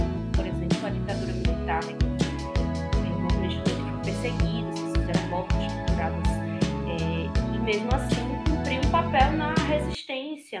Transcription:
Already playing: E2 B2 F#3
0.00 A3 E4
0.15 A1 F#3 A3 E4
0.34 B2 F#3 A3 E4, kick, closed hi-hat
0.51 C#2 A3 E4
0.56 F#3
0.70 B2 F#3 A3 E4, snare, closed hi-hat, tambourine
0.89 B1
1.08 A1 B2 F#3 A3 E4, open hi-hat
1.26 B1 F#3 A3 E4
1.44 C#2 C#3 G#3 B3 E4 C#5 G#5 B5, kick, closed hi-hat
1.82 closed hi-hat
1.99 C#2 G#3 B3 E4, kick
2.19 snare, closed hi-hat, tambourine
2.39 closed hi-hat
2.54 E2 C#3 G#3 B3 E4, kick, closed hi-hat
2.75 closed hi-hat
2.92 G#1 C#3 G#3 B3 E4, kick, closed hi-hat
3.10 G#3 B3 E4
3.29 E1 C#3 G#3 B3 E4, kick, closed hi-hat
3.66 G#1 C#3 G#3 B3 E4, snare, closed hi-hat, tambourine
4.02 A1 E3 G#3 C#4 C#5 A5, open hi-hat
4.07 E4
4.23 G#3 C#4 E4
4.40 A2 E3 G#3 C#4 E4, kick, closed hi-hat
4.76 closed hi-hat
4.95 A1 G#3 C#4 E4, kick
5.14 snare, closed hi-hat, tambourine
5.50 A1 E3 G#3 C#4 E4, kick, closed hi-hat
5.69 closed hi-hat
5.87 E2 A2 E3 G#3 C#4 E4, kick, closed hi-hat
6.05 G#3 C#4 E4
6.24 G#2 E3 G#3 C#4 E4, kick, closed hi-hat
6.43 G#3 C#4 E4
6.61 C#2 A2 E3 G#3 C#4 E4, snare, closed hi-hat, tambourine
6.97 E2 E3 G#3 C#4 E4, closed hi-hat
7.17 G#3 C#4 E4
7.34 B1 B2 F#3 A3 E4 B4 F#5, kick, closed hi-hat
7.73 closed hi-hat
7.91 B1 F#3 A3 E4, kick
8.09 snare, closed hi-hat, tambourine
8.28 F#3 A3 E4
8.46 E2 B2 F#3 A3 E4, kick, closed hi-hat
8.65 closed hi-hat
8.83 F#1 B2 F#3 A3 E4, kick, closed hi-hat
9.02 F#3 A3 E4
9.20 A1 B2 F#3 A3 E4, kick, closed hi-hat
9.56 C#2 B2 F#3 A3 E4, snare, closed hi-hat, tambourine

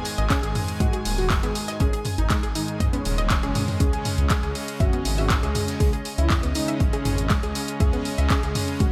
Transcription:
Already playing: G#2 D#3 G#3 G#5
0.05 closed hi-hat, open hi-hat
0.18 G#1 D#5, closed hi-hat
0.30 C#4 G#4, kick, snare, clap, closed hi-hat
0.43 G#1 G#4, closed hi-hat
0.55 G#2 D#3 G#3, mid tom, open hi-hat
0.68 closed hi-hat
0.80 G#2 G#3 F#4, kick, closed hi-hat
0.93 G#4, closed hi-hat
1.05 D#1, closed hi-hat, open hi-hat
1.18 F#4, open hi-hat
1.30 D#5, kick, snare, clap, closed hi-hat, mid tom
1.43 G#1 B3 G#4, closed hi-hat
1.55 closed hi-hat, open hi-hat
1.68 D#5, snare, closed hi-hat
1.80 G#1 G#2 D#3 G#3 C#4 G#4, kick, closed hi-hat
1.93 G#4, closed hi-hat
2.05 closed hi-hat, mid tom, open hi-hat
2.18 G#1 D#4, closed hi-hat
2.30 G#3, kick, snare, clap, closed hi-hat
2.43 G#1 G#4, closed hi-hat
2.55 G#2 D#3 G#3 D#4, closed hi-hat, open hi-hat
2.68 closed hi-hat
2.80 G#2 D#5, kick, closed hi-hat, mid tom, swell
2.93 B3 C#4, closed hi-hat
3.05 D#1 G#2 D#3 G#3, closed hi-hat, open hi-hat
3.18 D#5, closed hi-hat
3.30 C#4, kick, snare, clap, closed hi-hat
3.43 F#1 G#2 D#3 G#3 C#4 G#4, closed hi-hat, high tom
3.55 snare, closed hi-hat, mid tom, open hi-hat
3.68 mid tom, open hi-hat
3.80 C#2 C#3 G#3 C#4 G#4, kick, closed hi-hat
3.93 G#4, closed hi-hat
4.05 closed hi-hat, mid tom, open hi-hat
4.18 C#2 G#4, closed hi-hat
4.30 G#3 G#4, kick, snare, clap, closed hi-hat
4.37 D#5
4.43 C#2 G#4, closed hi-hat
4.55 C#3 G#3 C#4, open hi-hat
4.68 closed hi-hat
4.80 G#1 F#4 E5, kick, closed hi-hat, mid tom
4.93 B3, closed hi-hat
5.05 G#1, closed hi-hat, open hi-hat
5.18 F#4 E5, open hi-hat
5.30 C#4, kick, snare, clap, closed hi-hat
5.43 C#2 G#4, closed hi-hat
5.55 closed hi-hat, mid tom, open hi-hat
5.68 snare, closed hi-hat
5.80 C#2 C#3 G#3 C#4 G#4, kick, closed hi-hat
5.93 G#4, closed hi-hat
6.05 closed hi-hat, open hi-hat
6.18 C#2 E4, closed hi-hat
6.30 E5, kick, snare, clap, closed hi-hat, mid tom
6.43 C#2 B3, closed hi-hat
6.55 C#3 G#3 C#4 D#4, closed hi-hat, open hi-hat
6.68 E5, closed hi-hat
6.80 G#1 C#4, kick, closed hi-hat
6.93 G#4, closed hi-hat
7.05 G#1, closed hi-hat, mid tom, open hi-hat
7.18 closed hi-hat
7.30 G#3, kick, snare, clap, closed hi-hat
7.43 C#2 G#4, closed hi-hat
7.55 snare, closed hi-hat, open hi-hat
7.68 closed hi-hat
7.80 C#2 C#3 G#3 C#4 G#4 E5, kick, closed hi-hat, mid tom
7.93 B3, closed hi-hat
8.05 closed hi-hat, open hi-hat
8.18 C#2 E5, closed hi-hat
8.30 C#4 G#4, kick, snare, clap, closed hi-hat
8.43 C#2 G#4, closed hi-hat
8.55 C#3 G#3 C#4, mid tom, open hi-hat
8.68 closed hi-hat
8.80 G#1 G#3 F#4, kick, closed hi-hat

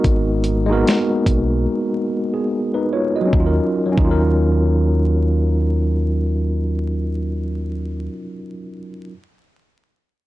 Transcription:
Already playing: G#3 B3 D#4 F#4 A#4 D#5
0.04 G#1, kick, closed hi-hat
0.44 closed hi-hat
0.66 G#3 A#3 D#4
0.71 B3 F#4 A#4
0.87 snare, closed hi-hat
1.26 B1, kick, closed hi-hat
2.34 B3 G#4
2.74 D#4 B4
2.93 F4 C#5
3.16 F#4 D#5
3.21 F#3
3.27 C#4
3.33 D#2 D#4, kick
3.40 F4
3.46 A#4
3.86 F#3
3.92 C#4
3.98 D#2 D#4, kick
4.05 F4
4.11 A#4

